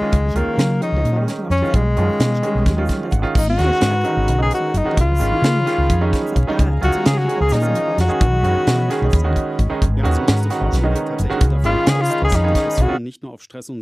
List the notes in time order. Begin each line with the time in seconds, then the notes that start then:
Already playing: G#3
0.01 D#3 G#3 C#4 F4, muted fretless electric bass stroke
0.12 C#2, kick, closed hi-hat
0.34 C#2 D#3 G#3 A#3 C#4 F4, closed hi-hat
0.57 C#3, snare, closed hi-hat
0.81 D#3 G#3 C#4 D#4, closed hi-hat
0.92 C#2
1.04 A#2, closed hi-hat
1.16 D#3 G#3 C#4 D#4
1.28 snare, closed hi-hat
1.50 F2 C#4, closed hi-hat
1.62 D#3 G#3 C#4 F4, muted fretless electric bass stroke
1.74 B1 G#3, kick, closed hi-hat
1.97 F#2 D#3 G#3 C#4 F4, closed hi-hat
2.09 muted fretless electric bass stroke
2.20 B2, snare, closed hi-hat
2.42 D#3 G#3 C#4 G#4, closed hi-hat
2.55 B1
2.66 D#2, kick, snare, closed hi-hat
2.77 D#3 G#3 C#4 F4
2.89 F5, kick, snare, closed hi-hat
3.11 G#1 F#5, kick, closed hi-hat
3.22 D#3 G#3 C#4 F4, muted fretless electric bass stroke
3.35 G#1 D#4 G#4 B4 F#5 A#5, kick, crash
3.49 F#4
3.58 D#2 D#3 G#3 C#4 F#4, snare, closed hi-hat
3.71 muted fretless electric bass stroke
3.81 G#2, snare, closed hi-hat
4.04 D#3 G#3 C#4 D#4, closed hi-hat
4.17 G#1
4.28 B1, closed hi-hat
4.38 D#3 G#3 C#4 D#4
4.42 G#4
4.51 F#4, closed hi-hat
4.74 F#1 D#4, closed hi-hat
4.85 D#3 G#3 C#4 F#4, muted fretless electric bass stroke
4.97 C#2 F4 C#5 F5 B5, kick, closed hi-hat
5.19 G#1 D#3 G#3 C#4 F4, closed hi-hat
5.32 muted fretless electric bass stroke
5.42 C#3, snare, closed hi-hat
5.66 D#3 G#3 C#4 F4, snare, closed hi-hat
5.78 C#2
5.90 F2, kick, closed hi-hat
6.01 D#3 G#3 C#4 D#4
6.13 kick, snare, closed hi-hat
6.36 B1, kick, closed hi-hat
6.47 D#3 G#3 C#4 D#4, muted fretless electric bass stroke
6.58 C#2 G#5 A#5, kick, closed hi-hat
6.81 C#2 D#3 G#3 C#4 F4 F#4, closed hi-hat
7.06 C#3 G#4, snare, closed hi-hat
7.18 F#4
7.28 D#3 G#3 C#4 G#4, closed hi-hat
7.40 C#2 G#4
7.52 A#2 D#4, snare, closed hi-hat
7.61 D#3 G#3 C#4 F4
7.75 closed hi-hat
7.97 F2 F#4, snare, closed hi-hat
8.08 D#3 G#3 C#4 G#4, muted fretless electric bass stroke
8.20 B1 C#5 D#5 B5, kick, closed hi-hat
8.43 F#2 D#3 G#3 C#4 F#4, closed hi-hat
8.55 muted fretless electric bass stroke
8.67 B2, snare, closed hi-hat
8.90 D#3 G#3 C#4 G#4, snare, closed hi-hat
9.01 B1
9.13 D#2, kick, closed hi-hat
9.24 D#3 G#3 C#4 F#4
9.36 kick, closed hi-hat
9.59 G#1, kick, closed hi-hat
9.70 D#3 G#3 C#4 D#4
9.82 G#1 G#4 B4 F#5 A#5, kick, closed hi-hat
10.03 D#2 D#3 G#3 C#4 F#4, closed hi-hat
10.16 muted fretless electric bass stroke
10.28 G#2, snare, closed hi-hat
10.50 D#3 G#3 C#4 F#4, snare, closed hi-hat
10.61 G#1
10.72 B1, snare, closed hi-hat
10.83 D#3 G#3 C#4 D#4
10.96 closed hi-hat
11.19 F#1, closed hi-hat
11.30 D#3 G#3 C#4 F#4, muted fretless electric bass stroke
11.40 C#2 C#5 F5 B5, kick, closed hi-hat
11.63 G#1 D#3 G#3 C#4 F4, closed hi-hat
11.76 muted fretless electric bass stroke
11.87 C#3 G#4, snare, closed hi-hat
12.01 F4
12.09 D#3 G#3 C#4 D#4, closed hi-hat
12.21 C#2 G#4
12.32 F2 D#4, kick, snare, closed hi-hat
12.44 D#3 G#3 C#4 G#4
12.55 kick, snare, closed hi-hat
12.78 B1 F#4, kick, closed hi-hat
12.88 D#3 G#3 C#4 F4